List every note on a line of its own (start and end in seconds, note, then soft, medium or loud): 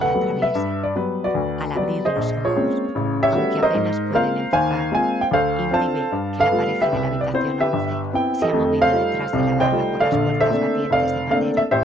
0.00 0.52 A4 medium
0.00 0.42 B4 medium
0.00 0.11 D5 medium
0.00 0.44 F#5 loud
0.00 0.11 G5 loud
0.14 0.43 F#3 soft
0.14 0.43 G3 soft
0.14 0.43 A3 soft
0.14 0.44 B3 medium
0.42 0.95 B4 medium
0.42 0.80 E5 medium
0.55 0.90 G2 medium
0.83 0.96 D5 medium
0.96 1.24 F#3 medium
0.96 1.24 G3 soft
0.96 1.24 B3 medium
0.96 1.24 B4 medium
1.24 2.00 F#4 medium
1.24 2.00 B4 medium
1.24 1.61 D5 medium
1.34 1.70 D2 medium
1.75 2.04 F#3 medium
1.75 2.04 G3 soft
1.75 2.04 B3 medium
1.75 2.04 D5 medium
2.05 2.44 G#4 medium
2.05 2.80 C5 medium
2.05 2.45 D#5 medium
2.16 2.51 A#1 medium
2.45 2.93 F4 medium
2.45 2.93 G#4 medium
2.45 3.19 C#5 medium
2.56 2.84 G#3 medium
2.56 2.84 A#3 soft
2.56 2.84 C4 soft
2.56 2.84 C#4 medium
2.95 3.30 A1 medium
2.95 3.30 C#3 medium
3.23 3.71 G4 medium
3.23 3.72 C#5 medium
3.23 3.63 E5 loud
3.34 3.63 G3 medium
3.34 3.63 A3 medium
3.34 3.63 B3 soft
3.34 3.63 C#4 medium
3.34 3.63 F#4 medium
3.62 4.13 A#4 medium
3.62 4.13 C5 medium
3.62 4.11 D#5 loud
3.75 4.09 G#2 medium
4.13 4.41 G#3 medium
4.13 4.41 A#3 soft
4.13 4.42 C4 soft
4.13 4.42 F4 medium
4.13 4.90 A#4 medium
4.13 4.51 C5 medium
4.13 4.51 F5 medium
4.53 4.88 D#2 medium
4.53 4.87 D#3 medium
4.53 5.28 C5 medium
4.53 5.28 F5 medium
4.53 4.93 G#5 loud
4.92 5.20 G#3 medium
4.92 5.20 A#3 medium
4.92 5.21 C4 soft
4.92 5.21 F4 medium
4.92 5.21 G#5 medium
5.21 5.26 G5 medium
5.31 5.66 D2 medium
5.31 6.10 A4 medium
5.31 5.72 C5 medium
5.31 5.70 F5 loud
5.71 6.00 C4 medium
5.71 6.00 D4 soft
5.71 6.00 F4 medium
5.71 6.11 C5 medium
5.71 6.37 F5 medium
5.71 6.43 A5 medium
6.12 6.48 G2 medium
6.40 6.90 A4 medium
6.40 6.79 B4 medium
6.40 6.78 F5 loud
6.52 6.81 G3 medium
6.52 6.81 A3 soft
6.52 6.81 B3 medium
6.52 6.81 F4 medium
6.81 7.58 G4 medium
6.81 7.57 B4 medium
6.81 7.19 E5 medium
6.92 7.28 C2 medium
7.21 7.26 D5 medium
7.34 7.62 B3 soft
7.34 7.62 C4 soft
7.34 7.62 E4 medium
7.34 7.59 C5 medium
7.60 8.37 G4 medium
7.60 8.37 B4 medium
7.60 7.98 E5 medium
7.73 8.08 G1 medium
8.13 8.42 B3 medium
8.13 8.42 C4 soft
8.13 8.43 E4 medium
8.13 8.42 G5 medium
8.42 9.17 G4 medium
8.42 8.80 A4 medium
8.42 8.83 D#5 medium
8.53 8.88 F2 medium
8.53 8.88 A3 medium
8.81 9.56 A4 medium
8.81 9.56 C5 medium
8.81 9.56 F5 loud
8.93 9.21 G3 medium
8.93 9.21 A3 soft
8.93 9.22 F4 medium
9.33 9.68 C2 medium
9.33 9.67 C3 medium
9.60 10.09 C5 medium
9.60 10.09 D#5 medium
9.60 9.97 G5 loud
9.72 10.00 G3 medium
9.72 10.00 A3 soft
9.72 10.00 F4 medium
10.00 10.39 A4 medium
10.00 10.75 D5 medium
10.00 10.41 F5 loud
10.12 10.47 A#1 medium
10.12 10.46 D3 medium
10.40 10.91 A4 medium
10.40 11.15 C5 medium
10.40 10.89 E5 loud
10.50 10.79 A3 medium
10.50 10.79 A#3 medium
10.50 10.79 C4 medium
10.50 10.79 D4 medium
10.90 11.26 F1 medium
10.90 11.68 A4 medium
10.90 11.68 D5 medium
10.90 11.30 F5 loud
11.30 11.59 A3 medium
11.30 11.59 A#3 medium
11.30 11.60 C4 medium
11.30 11.60 D4 medium
11.30 11.37 F5 medium
11.57 11.62 E5 medium
11.71 11.83 A1 medium
11.71 11.83 G4 medium
11.71 11.83 C5 medium
11.71 11.83 E5 loud